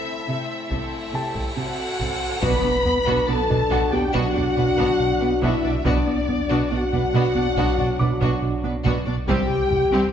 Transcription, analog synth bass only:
2.43 B2
2.64 B3
2.86 B3
3.07 B2
3.29 B3
3.50 B2
3.71 B2
3.93 B3
4.15 B2
4.36 B2
4.57 B2
4.79 B2
5.00 B2
5.22 B3
5.43 B2
5.64 B2
5.85 B2
6.07 B3
6.29 B3
6.51 B2
6.72 B3
6.93 B2
7.14 B2
7.35 B3
7.57 B2
7.78 B2
8.00 B2
8.21 B2
8.43 B2
8.64 B3
8.85 B2
9.07 B2
9.27 C2
9.49 C3
9.71 C3
9.93 C2

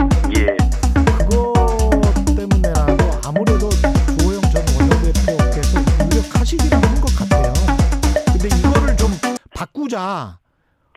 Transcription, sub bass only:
0.00 F#1
0.35 B1
0.83 B1
0.96 D2
1.20 F#1
1.31 B1
1.79 B1
1.92 F#1
2.27 B1
2.75 B1
2.88 F#1
3.71 B1
3.84 F#1
4.19 B1
4.67 B1
4.80 D2
5.04 F#1
5.15 B1
5.63 B1
5.76 F#1
6.11 B1
6.59 B1
6.72 D2
6.96 F#1
7.07 B1
7.55 B1
7.68 F#1
8.03 B1
8.51 B1
8.64 D2
8.88 F#1
8.99 B1

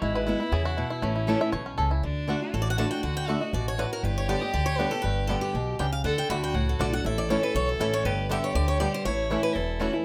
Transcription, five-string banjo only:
Already playing: C#5
0.02 E4
0.15 B4
0.27 E4
0.40 E4
0.53 G#4
0.65 F#4
0.77 E4
0.90 E4
1.02 A3
1.16 E4
1.28 A4
1.41 E5
1.52 C#5
1.66 C#4
1.78 A4
1.91 E4
2.29 A3 D4 F#4
2.79 A3 D4 F#4
3.29 A3 D4 F#4
3.79 A3 D4 F#4
4.29 B3 D4 G4
4.79 B3 D4 G4
5.29 B3 D4 G4
5.79 B3 D4 G4
6.30 A3 D4 F#4
6.80 A3 D4 F#4
7.30 A3 C#4 E4
7.80 A3 C#4 E4
8.31 B3 D4 G4
8.80 B3 D4 G4
9.31 A3 C#4 E4
9.81 A3 C#4 E4

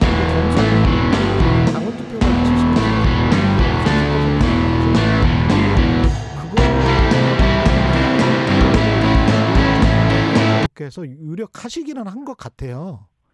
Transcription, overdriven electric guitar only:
0.03 E2 B2 E3
0.57 A2 E3 A3
0.84 E2 B2 E3
1.12 G2 D3 G3
1.39 E2 B2 E3
1.68 muted overdriven electric guitar stroke
2.23 E2 B2 E3
2.77 A2 E3 A3
3.05 E2 B2 E3
3.31 G2 D3 G3
3.59 E2 B2 E3
3.85 D3 A3 D4
4.41 E2 B2 E3
4.96 A2 E3 A3
5.23 E2 B2 E3
5.50 G2 D3 G3
5.76 E2 B2 E3
6.57 C3 E3 G3 C4 E4
6.85 C3 E3 G3 C4
6.89 E4
7.12 C3 E3 G3 C4 E4
7.40 C3 E3 G3 C4 E4
7.67 C3 E3 G3 C4 E4
7.94 C3 E3 G3 C4 E4
8.20 C3 E3 G3 C4 E4
8.48 C3 E3 G3 C4 E4
8.75 A2 E3 A3 C#4 E4
9.02 A2 E3 A3 C#4 E4
9.29 A2 E3 A3 C#4 E4
9.55 A2 E3 A3 C#4 E4
9.82 A2 E3 A3 C#4 E4
10.09 A2 E3 A3 C#4 E4
10.37 A2 E3 A3 C#4 E4
10.63 A2

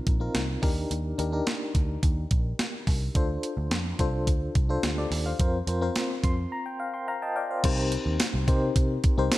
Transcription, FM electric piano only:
Already playing: C4 D#4 F4 A#4
0.20 C4 D#4 F4 A#4
0.62 D4 D#4 G4 A#4
1.18 D4 D#4 G4 A#4
1.32 D4 D#4 G4 A#4
3.15 D4 F4 A4 C5
3.99 D4 F4 A4 C5
4.69 D4 F4 A4 C5
4.85 G4
4.98 A4 D5
5.26 C5 F5
5.39 C4 F4 A#4 C5
5.67 C4 F4 A#4 C5
5.81 C4 F4 A#4 C5
6.24 C6
6.52 A#5
6.66 G5
6.80 F5
6.94 G5 C6
7.08 F5 A#5
7.22 D#5 G5 A5
7.36 D5 F5 G5
7.50 C5 F5
7.64 C4 D#4 G4 A#4 C5
8.47 C4 D#4 G4 A#4 C5
9.18 C4 D#4 G4 A#4 C5

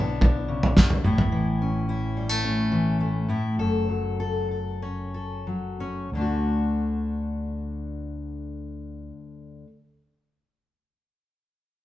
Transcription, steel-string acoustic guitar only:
Already playing: D3 B3 D4 E4
0.22 D4
0.48 C#3
0.77 B2
1.04 A2 E4
1.32 E3
1.62 C#4
1.89 E4
2.17 G3
2.29 A3
2.44 C#4
2.72 E3
3.00 A3
3.28 A2 E4
3.59 F#2 A4
3.89 F#3
4.20 A4
4.51 A4
4.82 C#4
5.14 A4
5.47 F#3
5.80 C#4
6.13 D2 D3 A3
6.19 D4 F#4

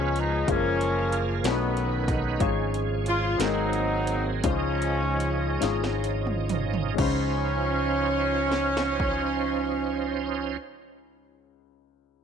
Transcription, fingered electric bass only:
Already playing: C#2
0.48 F#1
1.44 B1
2.40 G#1
3.39 G#1
4.44 C#2
5.62 G#1
6.98 C#2

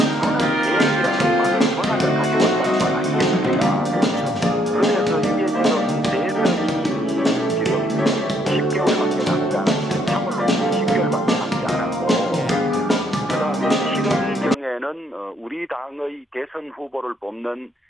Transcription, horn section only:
Already playing: A#4
0.00 A#3 D#4 G4
0.39 F4 G4 A#4
0.80 A#3 C4 G4
1.19 A#3 C4 F4
1.83 A3 C4 F#4

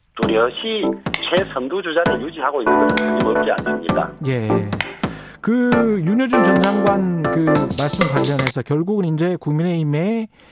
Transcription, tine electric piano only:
0.22 G3 C4 E4 A4
0.83 G3 C4 E4 A4
2.06 A3 D4 F#4 B4
2.66 A3 D4 F#4 B4
3.35 A3 D4 F#4 B4
3.66 A3 D4 F#4 B4
3.89 F3 A#3 D4 G4
4.50 F3 A#3 D4 G4
5.72 C4 F4 A4 D5
6.33 C4 F4 A4 D5
7.24 C4 F4 A4 D5
7.47 C4 F4 A4 D5
7.55 G3 C4 E4 A4
8.16 G3 C4 E4 A4

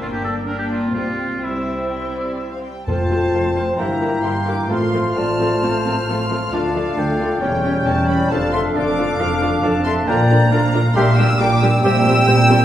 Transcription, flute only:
2.87 C5
3.77 E5
4.22 E5
4.46 F5
4.69 F5
5.17 A5
6.54 A4
7.43 C#5
7.87 C#5
8.09 D5
8.33 D5
8.54 E5
8.76 F5
9.85 E5
10.07 D5
10.95 E5
11.16 G5
11.39 G5
11.61 G5
11.83 G5

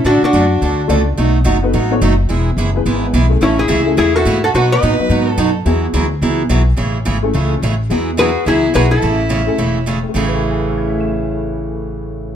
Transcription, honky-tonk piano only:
0.88 A3 D4 F#4 A4 D5
1.62 B3 D#4 F#4 A4 B4
1.90 B3 D#4 F#4 A4 C#5
2.74 G#3 B3 E4 G#4 B4
3.29 A3 C#4 E4 G#4 A4
3.86 A3 C#4 E4 G#4 A4
4.99 F#3 B3 D#4 F#4 B4
5.65 G#3 B3 E4 F#4 G#4
7.23 A3 C#4 E4 G#4 A4
7.89 G#3 B3 E4 F#4 G#4
8.18 G#3 B3 E4 F#4 G#4
9.47 A3 C#4 E4 G#4 A4
10.03 A2
10.09 A3
10.15 C#4
10.22 G#4
10.28 B4
10.44 E5
10.51 G#5
10.59 B5
10.68 E6
10.78 G#6
10.89 B6
11.00 E7

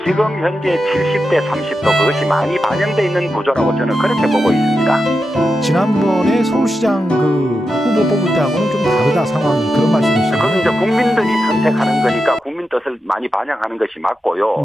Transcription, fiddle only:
0.66 B4
1.24 C5
1.54 D5
1.84 E5
2.13 D5
2.42 C5
2.72 D5
3.91 C6
4.18 A5
4.33 G5
4.49 F#5
4.78 E5
5.06 C5
5.22 D5
5.34 C5
5.63 B4
5.79 A4
5.94 A4
7.69 E5
7.96 D5
8.26 E5
8.42 D5
8.57 C5
8.84 B4
9.11 A4
9.25 C5
9.41 D5
10.02 E5
10.16 F#5
10.32 E5
10.90 F#5
11.22 B5
11.51 A5
11.79 F#5
12.09 E5

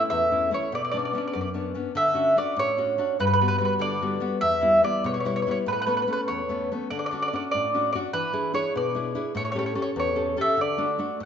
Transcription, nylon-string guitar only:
Already playing: A3 C#4 E4
0.11 E2
0.31 A3 C#4 E4
0.51 A3 C#4 E4
0.72 B2
0.94 B3 C#4 D4
1.13 B3 C#4 D4
1.35 F#2
1.54 B3 C#4 D4
1.75 B3 C#4 D4
1.95 D3
2.14 C#4 D4 F#4
2.36 C#4 D4 F#4
2.56 A2
2.78 C#4 D4 F#4
2.98 C#4 D4 F#4
3.20 G2
3.41 G3 B3 F#4
3.61 G3 B3 F#4
3.79 D3
4.02 G3 B3 F#4
4.20 G3 B3 F#4
4.41 E2
4.61 G3 B3 E4
4.82 G3 B3 E4
5.04 B2
5.25 G3 B3 E4
5.47 G3 B3 E4
5.66 A2
5.86 A3 B3 C#4
6.07 A3 B3 C#4
6.29 E2
6.49 A3 B3 C#4
6.72 A3 B3 C#4
6.91 D3
7.12 C#4 D4 F#4
7.33 C#4 D4 F#4
7.54 A2
7.74 C#4 D4 F#4
7.95 C#4 D4 F#4
8.14 E3
8.33 D4 E4 G#4
8.53 D4 E4 G#4
8.75 B2
8.95 D4 E4 G#4
9.15 D4 E4 G#4
9.35 A2
9.55 C#4 G4 A4
9.75 C#4 G4 A4
9.96 E2
10.16 C#4 G4 A4
10.37 C#4 G4 A4
10.57 D3
10.78 A3 D4 F#4
10.99 A3 D4 F#4
11.20 A2

